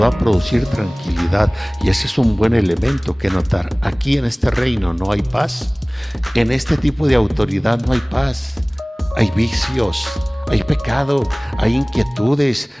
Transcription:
Already playing: F#3 B3 D#4 F#4 D#5 D#6
0.02 B1, kick
0.12 D#3, closed hi-hat
0.23 F#2
0.33 C#2 D#5 D#6, kick, closed hi-hat, crash, downlifter
0.54 C#3, kick, closed hi-hat
0.65 C#5 C#6, closed hi-hat
0.75 A#5 A#6, closed hi-hat
0.97 closed hi-hat
1.04 closed hi-hat
1.08 C#2, kick, closed hi-hat
1.18 G#5 G#6, clap, closed hi-hat
1.39 C#2 A#5 A#6, kick
1.60 G#5 G#6, closed hi-hat
1.67 closed hi-hat
1.74 closed hi-hat
1.81 C#2 A#5 A#6, kick, closed hi-hat
1.87 closed hi-hat
1.92 closed hi-hat
1.97 closed hi-hat
2.02 closed hi-hat
2.23 C#2, kick, open hi-hat
2.44 E2, closed hi-hat
2.66 closed hi-hat
2.71 closed hi-hat
2.77 C#2, kick, closed hi-hat
2.82 closed hi-hat
2.87 clap, closed hi-hat
2.92 closed hi-hat
2.98 closed hi-hat
3.03 closed hi-hat
3.08 closed hi-hat
3.29 clap, closed hi-hat
3.35 closed hi-hat
3.40 C#2, kick, closed hi-hat
3.45 closed hi-hat
3.50 closed hi-hat
3.71 B1, kick, closed hi-hat
3.92 B1, kick, closed hi-hat
4.04 closed hi-hat
4.13 closed hi-hat
4.35 closed hi-hat
4.42 closed hi-hat
4.46 B1, kick, closed hi-hat
4.56 clap, closed hi-hat
4.67 D#2
4.77 B1, kick
4.98 closed hi-hat
5.05 closed hi-hat
5.12 closed hi-hat
5.19 B2, kick, closed hi-hat
5.25 closed hi-hat
5.30 closed hi-hat
5.35 closed hi-hat
5.40 closed hi-hat
5.61 B1, kick, closed hi-hat, open hi-hat
5.68 closed hi-hat
5.75 closed hi-hat
5.82 B1, closed hi-hat
6.04 closed hi-hat
6.11 closed hi-hat
6.15 B1, kick, closed hi-hat
6.25 clap, closed hi-hat
6.46 closed hi-hat
6.53 closed hi-hat
6.60 closed hi-hat
6.67 clap, closed hi-hat
6.78 B1, kick
6.88 closed hi-hat
6.99 F#2
7.09 C#2, kick, closed hi-hat
7.30 C#3, kick, closed hi-hat
7.42 closed hi-hat
7.51 closed hi-hat
7.73 closed hi-hat
7.80 closed hi-hat
7.84 C#2, kick, closed hi-hat
7.94 clap, closed hi-hat
8.15 C#2, kick
8.36 closed hi-hat
8.43 closed hi-hat
8.50 closed hi-hat
8.57 C#2, kick, closed hi-hat
8.63 closed hi-hat
8.68 closed hi-hat
8.73 closed hi-hat
8.78 D#5 D#6, closed hi-hat
8.99 C#2, kick, open hi-hat
9.11 C#5 C#6
9.20 E2 A#5 A#6, closed hi-hat
9.42 closed hi-hat
9.47 closed hi-hat
9.53 C#2, kick, closed hi-hat
9.58 closed hi-hat
9.62 G#5 G#6, clap, closed hi-hat
9.68 closed hi-hat
9.74 closed hi-hat
9.79 closed hi-hat
9.84 A#5 A#6, closed hi-hat
10.05 C#5 C#6, clap, closed hi-hat
10.11 closed hi-hat
10.16 C#2, kick, closed hi-hat
10.21 closed hi-hat
10.26 closed hi-hat
10.47 B1 D#5 D#6, kick, closed hi-hat
10.68 B1, kick, closed hi-hat
10.80 C#5 C#6, closed hi-hat
10.89 A#5 A#6, closed hi-hat
11.11 closed hi-hat
11.18 closed hi-hat
11.22 B1, kick, closed hi-hat
11.31 G#5 G#6, clap, closed hi-hat
11.43 D#2
11.53 B1 A#5 A#6, kick
11.74 G#5 G#6, closed hi-hat
11.81 closed hi-hat
11.88 closed hi-hat
11.95 B2 A#5 A#6, kick, closed hi-hat
12.01 closed hi-hat
12.06 closed hi-hat
12.11 closed hi-hat
12.16 D#5 D#6, closed hi-hat

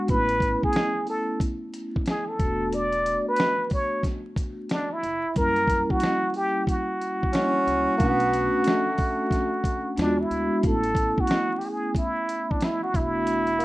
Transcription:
0.07 A1 A3 B3 C#4 E4 B4, kick, closed hi-hat
0.29 closed hi-hat
0.40 kick, closed hi-hat
0.63 G#4, kick
0.73 snare, closed hi-hat
1.07 A4, open hi-hat
1.40 kick, closed hi-hat
1.74 closed hi-hat
1.96 kick
2.06 G#4, snare, closed hi-hat
2.29 A4
2.39 E1 A3 B3 D4 F#4, kick, closed hi-hat
2.73 D5, closed hi-hat
2.92 closed hi-hat
3.06 closed hi-hat
3.28 B4
3.36 snare, closed hi-hat
3.70 C#5, kick, open hi-hat
4.03 kick, snare, closed hi-hat
4.36 kick, closed hi-hat
4.69 D4, snare, closed hi-hat
4.93 E4
5.03 F#1, closed hi-hat
5.35 F#2 G3 A#3 C#4 E4 A#4, kick, closed hi-hat
5.56 closed hi-hat
5.67 kick, closed hi-hat
5.90 F#4, kick
6.00 snare, closed hi-hat
6.34 G4, open hi-hat
6.67 F#4, kick, closed hi-hat
7.01 closed hi-hat
7.23 kick
7.33 G3 A#3 C#4 D4, snare, closed hi-hat
7.41 E4
7.67 C#2, closed hi-hat
7.98 B1 A3 B3 C#4 D4 F#4, kick, closed hi-hat
8.20 closed hi-hat
8.33 closed hi-hat
8.64 A3, snare, closed hi-hat
8.98 kick, open hi-hat
9.31 kick, snare, closed hi-hat
9.64 kick, closed hi-hat
9.96 E2 G#3 B3 D4 F4, snare, closed hi-hat
10.04 F#4
10.21 E4
10.30 D2, closed hi-hat
10.62 A1 A3 B3 C#4 E4, kick, closed hi-hat
10.66 A4
10.83 closed hi-hat
10.95 kick, closed hi-hat
11.18 F#4, kick
11.27 snare, closed hi-hat
11.59 G4, open hi-hat
11.66 G#4
11.95 E4, kick, closed hi-hat
12.29 closed hi-hat
12.51 D4, kick
12.61 E4, snare, closed hi-hat
12.83 F#4
12.92 E1 A3 B3 D4 E4 F#4, kick, closed hi-hat
13.27 closed hi-hat
13.47 closed hi-hat
13.59 B3, closed hi-hat

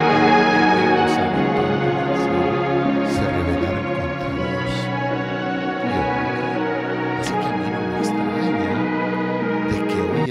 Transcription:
Already playing: D#2 D#3 F#3 D#4 F#4 G#4 A#4 D#5 G#5
0.22 F#3
0.58 F#3 D#4 F#4 A#4
0.97 D#5 F#5
1.16 F5
1.33 C#2 C#3 F3 C#4 F4 G#4 C#5 F#5
1.72 C#4
2.08 F3 F4 G#4 C#5 F5
2.46 C#5
2.84 C#2 C#3 D#4
3.23 C#4
3.60 F3 F4 C#5
3.98 C#5
4.36 B1 B2 D#3 F#4 B5
4.74 B3
4.94 G#5
5.11 F#3 D#4 C#5 F#5
5.47 F#4
5.83 B1 B2 B4 G#5
6.19 B3
6.55 F#3 D#4 A#4 C#5 F#5
6.91 F#4
7.10 A#5
7.26 B1 B2 D#4 G#4 A#4 G#5
7.63 B3 F#4
7.99 G#3 D#4 G#4 A#4 F5
8.35 G#4 A#4
8.70 B1 B2 B4 D#5
9.06 B3
9.41 G#3 D#4 A#4
9.76 G#4
10.12 D#2 D#3 F#4 A#5

